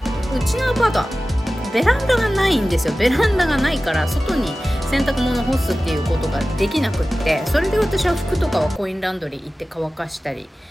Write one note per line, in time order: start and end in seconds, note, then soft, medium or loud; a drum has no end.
0.00 0.39 F#1 medium
0.00 0.13 F#3 loud
0.00 0.13 A3 medium
0.00 0.14 B3 medium
0.00 0.14 C#4 medium
0.00 0.15 D4 medium
0.00 0.16 A4 loud
0.00 0.20 D5 loud
0.00 3.19 A5 medium
0.00 3.19 B5 medium
0.00 0.38 C#6 medium
0.06 snare loud
0.06 closed hi-hat loud
0.06 ride medium
0.13 0.38 F#3 medium
0.13 0.38 B3 medium
0.13 0.39 C#4 medium
0.13 0.39 D4 medium
0.13 0.40 A4 medium
0.13 kick medium
0.13 snare medium
0.23 snare soft
0.23 closed hi-hat medium
0.23 ride medium
0.23 tambourine medium
0.32 closed hi-hat soft
0.38 1.01 A1 loud
0.38 1.52 G3 medium
0.38 1.53 A3 medium
0.38 1.54 C4 medium
0.38 0.75 C5 loud
0.38 8.76 E5 medium
0.38 3.20 G5 medium
0.38 kick loud
0.38 closed hi-hat medium
0.38 ride medium
0.43 1.55 E4 medium
0.43 1.56 A4 loud
0.50 snare medium
0.58 closed hi-hat medium
0.58 ride medium
0.58 tambourine medium
0.67 snare medium
0.67 snare soft
0.76 0.94 C5 medium
0.76 snare loud
0.76 closed hi-hat medium
0.76 ride medium
0.85 snare soft
0.85 closed hi-hat soft
0.94 1.29 B4 medium
0.94 closed hi-hat medium
0.94 ride medium
0.94 tambourine medium
1.03 closed hi-hat soft
1.03 ride soft
1.11 1.27 E1 loud
1.11 snare medium
1.11 closed hi-hat medium
1.11 ride medium
1.29 1.63 A1 loud
1.29 kick loud
1.29 snare medium
1.29 closed hi-hat medium
1.29 ride medium
1.29 tambourine medium
1.38 tambourine soft
1.47 snare loud
1.47 closed hi-hat loud
1.47 ride medium
1.54 1.78 G3 medium
1.54 1.79 B3 medium
1.54 1.80 C4 medium
1.54 1.80 E4 medium
1.54 1.81 A4 medium
1.64 closed hi-hat medium
1.64 ride medium
1.64 tambourine medium
1.73 closed hi-hat soft
1.79 2.54 A1 loud
1.79 2.93 G3 medium
1.79 2.94 B3 medium
1.79 2.95 C4 medium
1.79 kick loud
1.79 closed hi-hat medium
1.79 ride medium
1.84 2.96 E4 medium
1.84 2.97 A4 loud
1.91 snare soft
1.91 ride soft
2.00 snare soft
2.00 closed hi-hat medium
2.00 ride medium
2.00 tambourine medium
2.09 snare soft
2.17 snare loud
2.17 closed hi-hat medium
2.17 ride medium
2.26 snare medium
2.26 snare soft
2.26 closed hi-hat soft
2.35 closed hi-hat medium
2.35 ride medium
2.35 tambourine medium
2.44 closed hi-hat soft
2.53 2.68 G1 medium
2.53 closed hi-hat medium
2.53 ride medium
2.62 snare soft
2.70 kick loud
2.70 snare medium
2.70 closed hi-hat medium
2.70 ride medium
2.70 tambourine medium
2.79 tambourine soft
2.88 snare loud
2.88 closed hi-hat medium
2.88 ride medium
2.95 3.20 G3 medium
2.95 3.20 B3 medium
2.95 3.21 C4 medium
2.95 3.22 E4 medium
2.95 3.22 A4 medium
2.95 kick medium
2.95 tambourine soft
3.06 snare soft
3.06 closed hi-hat medium
3.06 ride medium
3.06 tambourine medium
3.14 3.22 D2 loud
3.14 snare medium
3.14 closed hi-hat soft
3.20 3.84 E1 loud
3.20 4.35 B3 medium
3.20 4.36 D4 medium
3.20 4.34 F#4 medium
3.20 6.03 D5 medium
3.20 3.93 E5 loud
3.20 6.03 F#5 medium
3.20 6.03 E6 loud
3.20 kick loud
3.20 closed hi-hat medium
3.20 ride medium
3.25 4.37 E4 medium
3.25 4.38 G4 loud
3.32 snare soft
3.41 closed hi-hat medium
3.41 ride medium
3.41 tambourine medium
3.50 snare medium
3.50 snare soft
3.58 snare loud
3.58 closed hi-hat medium
3.58 ride medium
3.67 snare soft
3.67 closed hi-hat soft
3.76 closed hi-hat medium
3.76 ride medium
3.76 tambourine medium
3.85 closed hi-hat soft
3.85 ride soft
3.94 4.10 E2 loud
3.94 4.20 D5 loud
3.94 snare soft
3.94 closed hi-hat medium
3.94 ride medium
4.11 4.45 E1 loud
4.11 kick loud
4.11 snare medium
4.11 closed hi-hat medium
4.11 ride medium
4.11 tambourine medium
4.20 4.45 C#5 medium
4.20 tambourine soft
4.29 snare loud
4.29 closed hi-hat medium
4.29 ride medium
4.36 4.61 F#3 medium
4.36 4.62 B3 medium
4.36 4.62 D4 medium
4.36 4.63 E4 medium
4.36 4.63 G4 medium
4.47 4.64 D5 loud
4.47 closed hi-hat medium
4.47 ride medium
4.47 tambourine medium
4.56 closed hi-hat soft
4.61 5.36 E1 loud
4.61 5.77 B3 medium
4.61 5.77 D4 medium
4.61 5.76 F#4 medium
4.61 4.99 E5 loud
4.61 kick loud
4.61 closed hi-hat loud
4.61 ride medium
4.66 5.78 E4 medium
4.66 5.79 G4 loud
4.73 snare soft
4.73 ride soft
4.82 snare soft
4.82 closed hi-hat medium
4.82 ride medium
4.82 tambourine medium
4.91 snare soft
5.00 5.16 D5 loud
5.00 snare loud
5.00 closed hi-hat medium
5.00 ride medium
5.08 snare medium
5.08 snare soft
5.08 closed hi-hat soft
5.17 5.45 F#5 loud
5.17 closed hi-hat medium
5.17 ride medium
5.17 tambourine medium
5.26 closed hi-hat soft
5.35 5.54 D1 medium
5.35 closed hi-hat loud
5.35 ride medium
5.44 5.52 F#5 medium
5.44 snare soft
5.53 6.04 E2 medium
5.53 5.87 E5 loud
5.53 kick loud
5.53 snare medium
5.53 closed hi-hat medium
5.53 ride medium
5.53 tambourine medium
5.62 tambourine soft
5.70 snare loud
5.70 closed hi-hat loud
5.70 ride medium
5.78 6.03 F#3 medium
5.78 6.03 B3 medium
5.78 6.03 D4 medium
5.78 6.04 E4 medium
5.78 6.04 G4 medium
5.78 kick medium
5.78 snare medium
5.88 6.06 D5 loud
5.88 snare soft
5.88 closed hi-hat medium
5.88 ride medium
5.88 tambourine medium
5.97 closed hi-hat soft
6.02 6.66 G1 loud
6.02 7.17 G3 medium
6.02 7.18 A#3 medium
6.02 7.19 D4 medium
6.02 6.40 A#4 loud
6.02 8.76 F5 medium
6.02 8.76 A5 medium
6.02 kick loud
6.02 closed hi-hat loud
6.02 ride medium
6.07 7.19 F4 medium
6.07 7.20 A5 loud
6.14 snare soft
6.23 closed hi-hat medium
6.23 ride medium
6.23 tambourine medium
6.32 snare medium
6.32 snare soft
6.41 6.58 C5 medium
6.41 snare loud
6.41 closed hi-hat loud
6.41 ride medium
6.50 snare soft
6.50 closed hi-hat soft
6.58 7.25 A#4 medium
6.58 closed hi-hat medium
6.58 ride medium
6.58 tambourine medium
6.67 closed hi-hat soft
6.67 ride soft
6.76 6.92 G2 loud
6.76 snare soft
6.76 closed hi-hat loud
6.76 ride medium
6.94 7.28 G1 loud
6.94 kick loud
6.94 snare loud
6.94 closed hi-hat medium
6.94 ride medium
6.94 tambourine medium
7.03 snare soft
7.03 tambourine soft
7.11 snare loud
7.11 closed hi-hat loud
7.11 ride medium
7.19 7.42 G3 medium
7.19 7.44 A#3 medium
7.19 7.45 D4 medium
7.19 7.45 F4 medium
7.19 7.45 A4 medium
7.19 snare loud
7.19 ride medium
7.29 snare soft
7.29 closed hi-hat medium
7.29 ride medium
7.29 tambourine medium
7.38 closed hi-hat soft
7.38 ride medium
7.43 8.19 G1 loud
7.43 8.39 G3 loud
7.43 8.41 A#3 medium
7.43 8.42 D4 medium
7.43 kick loud
7.43 snare loud
7.43 closed hi-hat loud
7.43 ride medium
7.48 8.43 F4 medium
7.48 8.44 A4 loud
7.56 snare soft
7.64 closed hi-hat medium
7.64 ride medium
7.64 tambourine medium
7.73 snare soft
7.82 snare loud
7.82 closed hi-hat loud
7.82 ride medium
7.91 snare medium
7.91 snare soft
7.91 closed hi-hat soft
8.00 kick medium
8.00 snare medium
8.00 closed hi-hat medium
8.00 ride medium
8.00 tambourine medium
8.04 snare medium
8.04 ride medium
8.08 snare loud
8.08 closed hi-hat soft
8.08 ride medium
8.17 8.36 F1 medium
8.17 closed hi-hat loud
8.17 ride medium
8.26 snare soft
8.35 8.76 G2 medium
8.35 kick loud
8.35 snare medium
8.35 closed hi-hat medium
8.35 ride medium
8.35 tambourine medium
8.40 8.76 G3 loud
8.40 8.76 A#3 medium
8.40 8.76 D4 medium
8.40 closed hi-hat soft
8.40 tambourine soft
8.45 8.76 F4 medium
8.45 8.76 A4 loud
8.53 snare loud
8.53 closed hi-hat loud
8.53 ride medium
8.61 kick medium
8.61 snare medium
8.61 clap medium
8.61 tambourine soft
8.70 closed hi-hat medium
8.70 ride medium
8.70 tambourine medium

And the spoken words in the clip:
うちのアパートはベランダがないんですよ。ベランダがないから外に洗濯物干すっていうことができなくってそれで私は服とかはコインランドリー行って乾かしたり